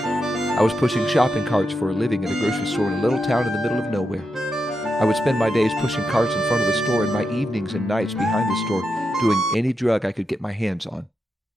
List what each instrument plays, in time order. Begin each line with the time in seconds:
0.03 steel-string acoustic guitar G2 D3 B3 D4 F4, harmonica A5
0.22 harmonica D5
0.34 steel-string acoustic guitar B3, harmonica F5
0.51 steel-string acoustic guitar D3, harmonica A5
0.67 harmonica D5
0.81 steel-string acoustic guitar D4, harmonica D5
0.91 steel-string acoustic guitar F4
0.99 steel-string acoustic guitar D3
1.31 steel-string acoustic guitar D4
1.48 steel-string acoustic guitar D3
1.96 steel-string acoustic guitar G2
2.26 steel-string acoustic guitar B3, harmonica F5
2.43 steel-string acoustic guitar D3
2.59 harmonica F5
2.71 steel-string acoustic guitar F4
2.75 harmonica G5
2.90 steel-string acoustic guitar D3
3.08 harmonica G5
3.22 steel-string acoustic guitar D4
3.37 steel-string acoustic guitar F2
3.68 steel-string acoustic guitar E2
3.86 steel-string acoustic guitar D2
4.18 steel-string acoustic guitar F#3
4.33 steel-string acoustic guitar D3, harmonica C5
4.52 harmonica D5
4.67 steel-string acoustic guitar D4, harmonica F5
4.83 steel-string acoustic guitar A2, harmonica A5
5.13 steel-string acoustic guitar C4
5.29 steel-string acoustic guitar D3
5.48 harmonica C6
5.64 harmonica A5
5.78 steel-string acoustic guitar D2, harmonica F5
5.95 harmonica D5
6.08 steel-string acoustic guitar F#3, harmonica D5
6.25 steel-string acoustic guitar D3
6.58 steel-string acoustic guitar F#4
6.73 steel-string acoustic guitar A2
7.07 steel-string acoustic guitar C4
7.20 steel-string acoustic guitar F#2
7.53 steel-string acoustic guitar G2
7.69 steel-string acoustic guitar A2
8.00 steel-string acoustic guitar A3
8.15 steel-string acoustic guitar E3, harmonica A5
8.48 steel-string acoustic guitar G4, harmonica C6
8.65 steel-string acoustic guitar E2
8.83 harmonica A5
8.96 steel-string acoustic guitar C#4
9.13 steel-string acoustic guitar E3, harmonica C6
9.29 harmonica C#6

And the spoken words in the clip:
I was pushing shopping carts for a living at a grocery store in a little town in the middle of nowhere. I would spend my days pushing carts in front of the store and my evenings and nights behind the store doing any drug I could get my hands on.